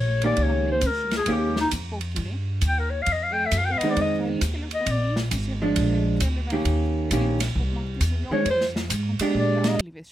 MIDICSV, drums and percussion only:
0, 0, Header, 1, 2, 480
1, 0, Start_track
1, 0, Tempo, 448430
1, 1360, Time_signature, 4, 2, 24, 8
1, 10498, End_track
2, 0, Start_track
2, 0, Title_t, "Drums"
2, 230, Note_on_c, 9, 51, 49
2, 337, Note_off_c, 9, 51, 0
2, 391, Note_on_c, 9, 51, 54
2, 399, Note_on_c, 9, 36, 18
2, 498, Note_off_c, 9, 51, 0
2, 506, Note_off_c, 9, 36, 0
2, 869, Note_on_c, 9, 44, 55
2, 869, Note_on_c, 9, 51, 57
2, 880, Note_on_c, 9, 36, 24
2, 976, Note_off_c, 9, 44, 0
2, 976, Note_off_c, 9, 51, 0
2, 987, Note_off_c, 9, 36, 0
2, 1191, Note_on_c, 9, 51, 41
2, 1196, Note_on_c, 9, 38, 48
2, 1298, Note_off_c, 9, 51, 0
2, 1303, Note_off_c, 9, 38, 0
2, 1347, Note_on_c, 9, 51, 60
2, 1360, Note_on_c, 9, 36, 25
2, 1454, Note_off_c, 9, 51, 0
2, 1467, Note_off_c, 9, 36, 0
2, 1673, Note_on_c, 9, 38, 55
2, 1780, Note_off_c, 9, 38, 0
2, 1833, Note_on_c, 9, 44, 47
2, 1833, Note_on_c, 9, 51, 68
2, 1842, Note_on_c, 9, 36, 22
2, 1940, Note_off_c, 9, 44, 0
2, 1940, Note_off_c, 9, 51, 0
2, 1949, Note_off_c, 9, 36, 0
2, 2148, Note_on_c, 9, 51, 45
2, 2255, Note_off_c, 9, 51, 0
2, 2313, Note_on_c, 9, 51, 54
2, 2324, Note_on_c, 9, 36, 18
2, 2420, Note_off_c, 9, 51, 0
2, 2431, Note_off_c, 9, 36, 0
2, 2797, Note_on_c, 9, 44, 46
2, 2797, Note_on_c, 9, 51, 59
2, 2805, Note_on_c, 9, 36, 25
2, 2904, Note_off_c, 9, 44, 0
2, 2904, Note_off_c, 9, 51, 0
2, 2912, Note_off_c, 9, 36, 0
2, 3278, Note_on_c, 9, 51, 58
2, 3286, Note_on_c, 9, 36, 24
2, 3385, Note_off_c, 9, 51, 0
2, 3393, Note_off_c, 9, 36, 0
2, 3761, Note_on_c, 9, 44, 62
2, 3761, Note_on_c, 9, 51, 66
2, 3766, Note_on_c, 9, 36, 18
2, 3868, Note_off_c, 9, 44, 0
2, 3868, Note_off_c, 9, 51, 0
2, 3873, Note_off_c, 9, 36, 0
2, 4076, Note_on_c, 9, 51, 54
2, 4183, Note_off_c, 9, 51, 0
2, 4244, Note_on_c, 9, 51, 56
2, 4248, Note_on_c, 9, 36, 19
2, 4351, Note_off_c, 9, 51, 0
2, 4355, Note_off_c, 9, 36, 0
2, 4723, Note_on_c, 9, 44, 61
2, 4723, Note_on_c, 9, 51, 69
2, 4727, Note_on_c, 9, 36, 23
2, 4830, Note_off_c, 9, 44, 0
2, 4830, Note_off_c, 9, 51, 0
2, 4834, Note_off_c, 9, 36, 0
2, 5040, Note_on_c, 9, 51, 46
2, 5147, Note_off_c, 9, 51, 0
2, 5206, Note_on_c, 9, 51, 64
2, 5209, Note_on_c, 9, 36, 19
2, 5313, Note_off_c, 9, 51, 0
2, 5316, Note_off_c, 9, 36, 0
2, 5526, Note_on_c, 9, 38, 52
2, 5633, Note_off_c, 9, 38, 0
2, 5685, Note_on_c, 9, 44, 50
2, 5685, Note_on_c, 9, 51, 69
2, 5688, Note_on_c, 9, 36, 25
2, 5792, Note_off_c, 9, 44, 0
2, 5792, Note_off_c, 9, 51, 0
2, 5795, Note_off_c, 9, 36, 0
2, 6164, Note_on_c, 9, 51, 70
2, 6168, Note_on_c, 9, 36, 27
2, 6271, Note_off_c, 9, 51, 0
2, 6275, Note_off_c, 9, 36, 0
2, 6640, Note_on_c, 9, 44, 55
2, 6640, Note_on_c, 9, 51, 69
2, 6647, Note_on_c, 9, 36, 20
2, 6747, Note_off_c, 9, 44, 0
2, 6747, Note_off_c, 9, 51, 0
2, 6754, Note_off_c, 9, 36, 0
2, 6958, Note_on_c, 9, 51, 38
2, 7065, Note_off_c, 9, 51, 0
2, 7120, Note_on_c, 9, 51, 60
2, 7128, Note_on_c, 9, 36, 24
2, 7227, Note_off_c, 9, 51, 0
2, 7235, Note_off_c, 9, 36, 0
2, 7608, Note_on_c, 9, 44, 57
2, 7608, Note_on_c, 9, 51, 67
2, 7610, Note_on_c, 9, 36, 25
2, 7715, Note_off_c, 9, 44, 0
2, 7715, Note_off_c, 9, 51, 0
2, 7717, Note_off_c, 9, 36, 0
2, 7923, Note_on_c, 9, 51, 78
2, 7929, Note_on_c, 9, 38, 35
2, 8030, Note_off_c, 9, 51, 0
2, 8036, Note_off_c, 9, 38, 0
2, 8090, Note_on_c, 9, 36, 23
2, 8197, Note_off_c, 9, 36, 0
2, 8570, Note_on_c, 9, 36, 21
2, 8570, Note_on_c, 9, 44, 60
2, 8570, Note_on_c, 9, 51, 65
2, 8677, Note_off_c, 9, 44, 0
2, 8677, Note_off_c, 9, 51, 0
2, 8678, Note_off_c, 9, 36, 0
2, 9051, Note_on_c, 9, 51, 59
2, 9052, Note_on_c, 9, 36, 21
2, 9158, Note_off_c, 9, 51, 0
2, 9159, Note_off_c, 9, 36, 0
2, 9215, Note_on_c, 9, 38, 31
2, 9322, Note_off_c, 9, 38, 0
2, 9377, Note_on_c, 9, 38, 48
2, 9484, Note_off_c, 9, 38, 0
2, 9527, Note_on_c, 9, 44, 63
2, 9527, Note_on_c, 9, 51, 67
2, 9530, Note_on_c, 9, 36, 20
2, 9634, Note_off_c, 9, 44, 0
2, 9634, Note_off_c, 9, 51, 0
2, 9637, Note_off_c, 9, 36, 0
2, 9840, Note_on_c, 9, 51, 75
2, 9947, Note_off_c, 9, 51, 0
2, 10008, Note_on_c, 9, 36, 23
2, 10115, Note_off_c, 9, 36, 0
2, 10318, Note_on_c, 9, 51, 46
2, 10323, Note_on_c, 9, 38, 59
2, 10425, Note_off_c, 9, 51, 0
2, 10430, Note_off_c, 9, 38, 0
2, 10498, End_track
0, 0, End_of_file